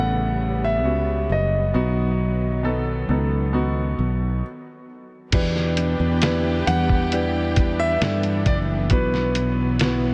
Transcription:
0.00 0.84 A1 medium
0.00 1.71 C#3 medium
0.00 1.76 C#3 medium
0.00 1.73 G3 medium
0.00 0.84 B3 medium
0.00 4.39 B3 soft
0.00 0.85 C#4 medium
0.00 1.77 A4 medium
0.00 0.65 F#5 medium
0.64 1.27 E5 medium
0.84 1.26 C#2 medium
0.84 1.69 B3 medium
0.84 1.70 C#4 medium
0.84 1.70 F#4 medium
1.29 1.71 F#1 medium
1.29 4.40 D#5 medium
1.73 3.05 B1 medium
1.73 4.40 D#3 medium
1.73 4.40 F#3 medium
1.73 2.59 B3 medium
1.73 2.60 D#4 medium
1.73 2.60 F#4 medium
2.63 3.06 B3 medium
2.63 3.06 D#4 medium
2.63 3.07 A4 medium
3.09 3.94 C#2 medium
3.09 3.51 B3 medium
3.09 3.52 D#4 medium
3.09 3.52 A4 medium
3.53 4.38 B3 medium
3.53 4.39 D#4 medium
3.53 4.39 F#4 medium
3.99 4.41 B1 medium
5.32 5.96 E2 medium
5.32 8.91 E2 medium
5.32 6.63 B2 medium
5.32 10.13 E3 medium
5.32 10.13 B3 medium
5.32 7.10 D4 medium
5.32 6.18 D4 medium
5.32 6.18 E4 medium
5.32 8.87 G4 medium
5.32 6.18 G4 medium
5.32 6.18 B4 medium
5.32 kick loud
5.32 closed hi-hat medium
5.32 crash medium
5.56 snare soft
5.77 8.45 D4 medium
5.77 closed hi-hat medium
6.00 6.63 E2 medium
6.22 7.07 D4 medium
6.22 7.07 E4 medium
6.22 7.12 E4 medium
6.22 7.08 G4 medium
6.22 7.08 B4 medium
6.22 snare loud
6.22 closed hi-hat medium
6.67 7.97 E2 medium
6.67 7.55 G3 medium
6.67 7.82 F#5 loud
6.67 closed hi-hat medium
6.89 kick medium
7.12 7.97 D4 medium
7.12 8.90 D4 medium
7.12 8.01 E4 medium
7.12 7.97 E4 medium
7.12 7.97 G4 medium
7.12 7.98 B4 medium
7.12 closed hi-hat medium
7.56 9.00 G3 medium
7.56 kick medium
7.56 closed hi-hat medium
7.80 8.48 E5 loud
8.01 8.47 G2 medium
8.01 8.87 D4 medium
8.01 9.35 E4 medium
8.01 8.87 E4 medium
8.01 8.87 G4 medium
8.01 8.87 A4 medium
8.01 snare loud
8.01 closed hi-hat medium
8.23 closed hi-hat medium
8.46 8.88 F#1 medium
8.46 9.00 D4 medium
8.46 8.57 D5 medium
8.46 kick medium
8.46 closed hi-hat medium
8.90 10.13 B1 loud
8.90 10.13 B2 medium
8.90 10.13 F#3 medium
8.90 9.76 B3 medium
8.90 9.76 E4 medium
8.90 9.76 F#4 medium
8.90 9.76 B4 medium
8.90 9.77 B4 medium
8.90 kick loud
8.90 closed hi-hat medium
9.14 snare soft
9.35 10.13 E4 medium
9.35 closed hi-hat medium
9.79 10.13 B3 medium
9.79 10.13 E4 medium
9.79 10.13 F#4 medium
9.79 10.13 B4 medium
9.79 snare loud
9.79 closed hi-hat medium

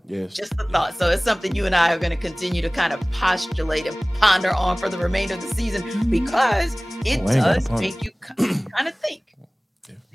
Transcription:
0.51 8.06 A#3 medium
0.51 8.06 F4 medium
0.51 8.06 A#4 medium
0.51 kick loud
0.51 cabasa soft
0.77 cabasa medium
0.91 cabasa soft
1.01 kick loud
1.01 cabasa soft
1.27 cabasa medium
1.41 cabasa soft
1.51 kick loud
1.51 cabasa soft
1.78 cabasa medium
1.91 cabasa medium
2.01 kick medium
2.01 cabasa soft
2.28 cabasa medium
2.41 cabasa medium
2.52 kick loud
2.52 cabasa soft
2.77 cabasa medium
2.91 cabasa medium
3.02 kick medium
3.02 cabasa soft
3.27 cabasa medium
3.41 cabasa soft
3.52 kick loud
3.52 cabasa soft
3.77 cabasa medium
3.91 cabasa medium
4.02 kick loud
4.02 cabasa soft
4.27 cabasa medium
4.41 cabasa medium
4.52 kick loud
4.52 cabasa soft
4.77 cabasa medium
4.91 cabasa medium
5.02 kick loud
5.02 cabasa soft
5.27 cabasa medium
5.41 cabasa medium
5.52 kick loud
5.52 cabasa soft
5.77 cabasa medium
5.91 cabasa medium
6.02 kick loud
6.02 cabasa soft
6.27 cabasa loud
6.41 cabasa medium
6.52 kick loud
6.52 cabasa soft
6.77 cabasa medium
6.91 cabasa medium
7.02 kick loud
7.02 cabasa soft
7.27 cabasa medium
7.41 cabasa medium
7.52 kick loud
7.52 cabasa soft
7.77 cabasa medium
7.91 cabasa medium
8.02 kick loud
8.02 cabasa soft

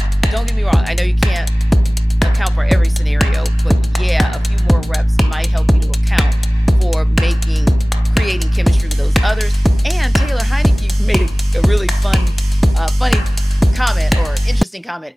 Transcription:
0.00 0.71 G1 medium
0.12 closed hi-hat soft
0.23 finger snap medium
0.23 kick loud
0.23 closed hi-hat medium
0.37 closed hi-hat soft
0.48 closed hi-hat medium
0.73 8.64 A1 medium
0.73 kick loud
0.73 closed hi-hat medium
0.86 closed hi-hat soft
0.98 closed hi-hat medium
1.23 finger snap medium
1.23 kick loud
1.23 closed hi-hat medium
1.36 closed hi-hat soft
1.47 closed hi-hat medium
1.61 closed hi-hat soft
1.72 kick loud
1.72 closed hi-hat medium
1.86 closed hi-hat soft
1.97 closed hi-hat medium
2.10 closed hi-hat soft
2.22 finger snap medium
2.22 kick loud
2.22 closed hi-hat medium
2.35 closed hi-hat soft
2.47 closed hi-hat medium
2.71 kick loud
2.71 closed hi-hat medium
2.85 closed hi-hat soft
2.96 closed hi-hat medium
3.21 finger snap medium
3.21 kick loud
3.21 closed hi-hat medium
3.34 closed hi-hat soft
3.46 closed hi-hat medium
3.59 closed hi-hat soft
3.70 kick loud
3.70 closed hi-hat medium
3.84 closed hi-hat soft
3.95 finger snap soft
3.95 closed hi-hat medium
4.09 closed hi-hat soft
4.20 finger snap medium
4.20 kick loud
4.20 closed hi-hat medium
4.33 closed hi-hat soft
4.45 closed hi-hat medium
4.58 closed hi-hat soft
4.70 kick loud
4.70 closed hi-hat medium
4.83 closed hi-hat soft
4.94 closed hi-hat medium
5.19 finger snap medium
5.19 kick loud
5.19 closed hi-hat medium
5.33 closed hi-hat soft
5.44 closed hi-hat medium
5.57 closed hi-hat soft
5.69 kick loud
5.69 closed hi-hat medium
5.82 closed hi-hat soft
5.94 closed hi-hat medium
6.07 closed hi-hat soft
6.18 finger snap medium
6.18 kick loud
6.18 closed hi-hat medium
6.32 closed hi-hat soft
6.43 closed hi-hat medium
6.68 kick loud
6.68 closed hi-hat medium
6.81 closed hi-hat soft
6.93 closed hi-hat medium
7.18 finger snap medium
7.18 kick loud
7.18 closed hi-hat medium
7.31 closed hi-hat soft
7.42 closed hi-hat medium
7.56 closed hi-hat soft
7.67 kick loud
7.67 closed hi-hat medium
7.81 closed hi-hat soft
7.92 finger snap soft
7.92 closed hi-hat medium
8.05 closed hi-hat soft
8.17 finger snap medium
8.17 kick loud
8.17 closed hi-hat medium
8.30 closed hi-hat soft
8.42 closed hi-hat medium
8.55 closed hi-hat soft
8.66 14.63 G1 medium
8.66 kick loud
8.66 closed hi-hat medium
8.66 ride soft
8.80 closed hi-hat soft
8.91 closed hi-hat medium
8.91 ride medium
9.16 finger snap medium
9.16 kick loud
9.16 closed hi-hat medium
9.16 ride soft
9.29 closed hi-hat soft
9.41 closed hi-hat medium
9.41 ride medium
9.54 closed hi-hat soft
9.66 kick loud
9.66 closed hi-hat medium
9.66 ride soft
9.79 closed hi-hat soft
9.90 closed hi-hat medium
9.90 ride medium
10.04 closed hi-hat soft
10.15 finger snap medium
10.15 kick loud
10.15 closed hi-hat medium
10.15 ride soft
10.29 closed hi-hat soft
10.40 closed hi-hat medium
10.40 ride medium
10.65 kick loud
10.65 closed hi-hat medium
10.65 ride soft
10.78 closed hi-hat soft
10.90 closed hi-hat medium
10.90 ride medium
11.14 finger snap medium
11.14 kick loud
11.14 closed hi-hat medium
11.14 ride soft
11.28 closed hi-hat soft
11.39 closed hi-hat medium
11.39 ride medium
11.53 closed hi-hat soft
11.64 kick loud
11.64 closed hi-hat medium
11.64 ride soft
11.77 closed hi-hat soft
11.89 finger snap soft
11.89 closed hi-hat medium
11.89 ride medium
12.02 closed hi-hat soft
12.13 finger snap medium
12.13 kick loud
12.13 closed hi-hat medium
12.13 ride soft
12.27 closed hi-hat soft
12.38 closed hi-hat medium
12.38 ride medium
12.52 closed hi-hat soft
12.63 kick loud
12.63 closed hi-hat medium
12.63 ride soft
12.76 closed hi-hat soft
12.88 closed hi-hat medium
12.88 ride medium
13.13 finger snap medium
13.13 kick loud
13.13 closed hi-hat medium
13.13 ride soft
13.26 closed hi-hat soft
13.37 closed hi-hat medium
13.37 ride medium
13.51 closed hi-hat soft
13.62 kick loud
13.62 closed hi-hat medium
13.62 ride soft
13.76 closed hi-hat soft
13.87 closed hi-hat medium
13.87 ride medium
14.00 closed hi-hat soft
14.12 finger snap medium
14.12 kick loud
14.12 closed hi-hat medium
14.12 ride soft
14.25 closed hi-hat soft
14.37 closed hi-hat medium
14.37 ride medium

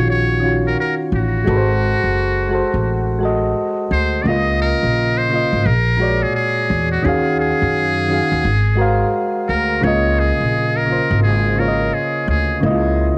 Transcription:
0.00 0.73 A#1 loud
0.00 0.40 D#3 loud
0.00 0.41 C#4 medium
0.00 0.43 F4 medium
0.00 0.46 F#4 loud
0.10 0.61 C#5 loud
0.40 1.09 D#3 medium
0.40 1.10 C#4 medium
0.40 1.11 F4 medium
0.46 1.12 F#4 medium
0.67 0.77 A#4 medium
0.80 0.95 A#4 medium
1.12 1.40 A1 medium
1.12 3.19 F#4 loud
1.44 1.94 G#1 loud
1.44 2.14 G#3 medium
1.44 2.15 F#4 medium
1.48 2.16 A4 medium
1.48 1.57 B4 medium
1.57 2.20 C5 loud
2.04 2.61 F#1 medium
2.49 2.98 G#3 medium
2.49 2.99 F#4 medium
2.53 3.00 A4 medium
2.53 3.01 C5 medium
2.74 3.52 A1 medium
3.19 3.88 G#3 medium
3.19 3.89 F#4 medium
3.23 3.90 A4 medium
3.23 3.91 D#5 medium
3.91 4.19 D2 medium
3.91 4.24 C5 loud
4.23 4.72 C#2 medium
4.23 4.93 C#3 medium
4.23 4.94 A#3 medium
4.23 4.29 D5 medium
4.27 4.95 F4 medium
4.27 4.61 D#5 loud
4.27 4.96 D#5 loud
4.62 5.19 A#4 loud
4.83 5.40 A#1 medium
5.18 5.67 C5 loud
5.30 5.65 C#3 medium
5.30 5.66 A#3 medium
5.34 5.67 F4 medium
5.34 5.68 D#5 medium
5.53 5.63 G#1 medium
5.66 6.23 A#1 loud
5.66 6.24 A#4 loud
5.97 6.67 A#2 medium
5.97 6.68 G#3 medium
5.97 6.68 F#4 medium
6.01 6.69 C#5 medium
6.01 6.70 D5 medium
6.23 6.34 G#4 medium
6.35 6.88 G#4 loud
6.70 6.99 E2 medium
6.92 7.07 F#4 medium
7.03 7.52 D#2 loud
7.03 7.72 D#3 loud
7.03 7.73 C#4 medium
7.03 7.74 F#4 loud
7.03 7.39 G#4 loud
7.07 7.74 G#4 medium
7.07 7.75 F5 loud
7.39 9.20 G#4 loud
7.62 8.19 F#2 medium
8.08 8.44 D#3 medium
8.08 8.44 C#4 medium
8.08 8.45 F#4 medium
8.13 8.46 G#4 medium
8.13 8.47 F5 medium
8.32 8.42 D#2 loud
8.45 9.02 G#1 medium
8.75 9.46 G#3 medium
8.75 9.46 F#4 medium
8.75 9.47 A#4 medium
8.80 9.48 C5 medium
8.80 9.49 F5 loud
9.49 9.78 D2 medium
9.49 9.85 A#4 loud
9.81 10.30 C#2 loud
9.81 10.51 C#3 loud
9.81 10.52 A#3 medium
9.81 10.21 C#5 loud
9.85 10.53 F4 medium
9.85 10.54 D#5 loud
10.19 10.78 G#4 loud
10.41 10.98 A#1 medium
10.77 11.23 A#4 loud
10.86 11.35 C#3 medium
10.86 11.36 A#3 medium
10.90 11.37 F4 medium
10.90 11.38 C5 medium
11.11 11.89 G#1 loud
11.23 11.61 G#4 medium
11.56 12.25 C#3 medium
11.56 12.26 A#3 medium
11.56 12.27 F4 medium
11.56 11.95 A#4 loud
11.61 11.68 C#5 medium
11.68 12.31 D#5 medium
11.94 12.28 G#4 loud
12.28 12.56 D2 loud
12.28 12.61 G#4 medium
12.60 13.10 C#2 loud
12.60 13.18 C#3 loud
12.60 13.18 A#3 medium
12.64 12.72 E4 medium
12.64 13.18 D#5 loud
12.71 13.18 F4 medium

